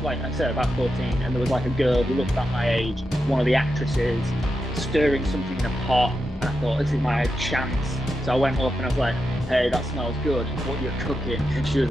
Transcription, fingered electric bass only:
Already playing: D1
0.63 B0
1.12 C1
1.94 F#1
2.29 B0
2.77 B0
3.11 D1
3.94 B0
4.43 C1
5.25 F#1
5.59 B0
6.07 B0
6.41 D1
7.25 B0
7.73 C1
8.56 F#1
8.90 B0
9.39 B0
9.73 D1
10.56 B0
11.05 C1
11.40 D1

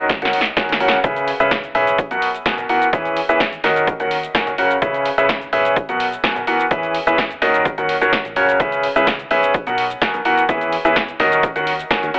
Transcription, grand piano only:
Already playing: D#3 C#4 F#4 A#4 D#5
0.22 D#3 C#4 F#4 A#4 F#5
0.57 D#3 C#4 F#4 A#4 G#5
0.80 C#3 C#4 F#4 A#4 F#5
1.04 C#3 C#4 G#4 B4 E5
1.40 C#3 C#4 G#4 B4 E5
1.75 C#4 G#4 B4 E5
2.11 B2 B3 F#4 A#4 F#5
2.46 B2 B3 F#4 A#4 G#5
2.69 E3 B3 F#4 A#4 F#5
2.93 E3 C#4 G#4 B4 E5
3.29 E3 C#4 G#4 B4 E5
3.64 D#3 C#4 F#4 A#4 D#5
4.00 D#3 C#4 F#4 A#4 F#5
4.35 D#3 C#4 F#4 A#4 G#5
4.58 C#3 C#4 F#4 A#4 F#5
4.82 C#3 C#4 G#4 B4 E5
5.18 C#3 C#4 G#4 B4 E5
5.53 C#4 G#4 B4 E5
5.89 B2 B3 F#4 A#4 F#5
6.24 B2 B3 F#4 A#4 G#5
6.47 E3 B3 F#4 A#4 F#5
6.71 E3 C#4 G#4 B4 E5
7.07 E3 C#4 G#4 B4 E5
7.42 D#3 C#4 F#4 A#4 D#5
7.78 D#3 C#4 F#4 A#4 F#5
8.01 D#3 C#4 F#4 A#4 C#5
8.36 C#3 C#4 F#4 A#4 C#5
8.60 C#3 C#4 G#4 B4 E5
8.96 C#3 C#4 G#4 B4 E5
9.31 C#4 G#4 B4 E5
9.67 B2 B3 F#4 A#4 F#5
10.02 B2 B3 F#4 A#4 G#5
10.25 E3 B3 F#4 A#4 F#5
10.49 E3 C#4 G#4 B4 E5
10.85 E3 C#4 G#4 B4 E5
11.20 D#3 C#4 F#4 A#4 D#5
11.56 D#3 C#4 F#4 A#4 F#5
11.91 D#3 C#4 F#4 A#4 G#5
12.14 C#3 C#4 F#4 A#4 F#5

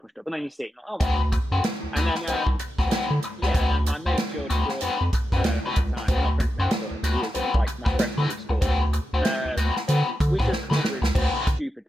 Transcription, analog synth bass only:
1.01 D2
1.52 F#2
1.83 D2
1.96 D2
2.28 C2
2.47 C2
2.79 D2
3.10 D3
3.43 C#2
3.54 D2
4.06 D2
4.38 D2
4.50 D2
4.82 F2
5.01 F2
5.32 F#2
5.44 D2
5.77 C#2
6.08 D2
6.58 F#2
6.91 D2
7.03 D2
7.35 C2
7.55 C2
7.86 D2
8.18 D3
8.50 C#2
8.62 D2
9.13 D2
9.45 D2
9.57 D2
9.89 D3
10.20 D3
10.39 A2
10.71 D3
11.02 C#2
11.15 D2
11.47 D3

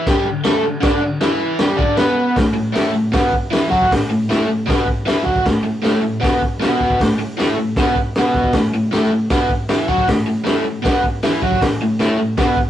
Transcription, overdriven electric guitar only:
0.08 G3 G4
0.25 D3
0.44 A3 A4
0.63 D3
0.81 D3 D4
1.02 D3
1.21 E3 E4
1.59 G3 G4
1.77 D3 D4
1.97 B3 B4
2.36 A2
2.54 A2
2.72 A2 A3
2.92 A2
3.12 B2 B3
3.33 muted overdriven electric guitar stroke
3.51 E3 E4
3.69 F#3 F#4
3.88 A2
4.10 A2
4.29 A2 A3
4.47 A2
4.66 B2 B3
4.86 muted overdriven electric guitar stroke
5.06 E3 E4
5.24 F#3 F#4
5.44 A2
5.64 A2
5.82 A2 A3
6.02 A2
6.20 B2 B3
6.41 muted overdriven electric guitar stroke
6.60 B2 B3
7.00 A2
7.19 A2
7.37 A2 A3
7.58 A2
7.79 B2 B3
7.98 muted overdriven electric guitar stroke
8.18 B2 B3
8.54 A2
8.74 A2
8.91 A2 A3
9.12 A2
9.30 B2 B3
9.51 muted overdriven electric guitar stroke
9.69 E3 E4
9.88 F#3 F#4
10.06 A2
10.27 A2
10.44 A2 A3
10.65 A2
10.82 B2 B3
11.03 muted overdriven electric guitar stroke
11.23 E3 E4
11.42 F#3 F#4
11.62 A2
11.82 A2
12.00 A2 A3
12.19 A2
12.37 B2 B3
12.57 muted overdriven electric guitar stroke

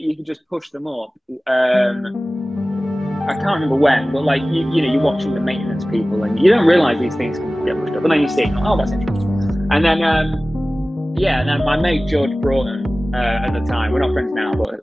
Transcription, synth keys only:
1.74 G3
1.95 G3
2.14 A#3
2.57 G3
2.77 G3
3.20 G5
3.41 D#3
3.62 D#3
3.83 C4
4.25 D#3
4.46 D#3
4.88 D#5
5.09 G3
5.30 G3
5.51 A#3
5.93 G3
6.14 G3
6.56 G5
6.77 D4
6.98 D4
7.19 F#4
7.61 D4
7.81 D4
8.24 F#5
8.45 G3
8.66 G3
8.85 A#3
9.28 G3
9.49 G3
9.92 G5
10.12 D#3
10.33 D#3
10.55 C4
10.96 D#3
11.18 D#3
11.59 D#5
11.80 G3
12.01 G3
12.22 A#3
12.64 G3
12.85 G3
13.27 G5
13.48 D4
13.70 D4
13.91 F#4
14.32 D4
14.53 D4

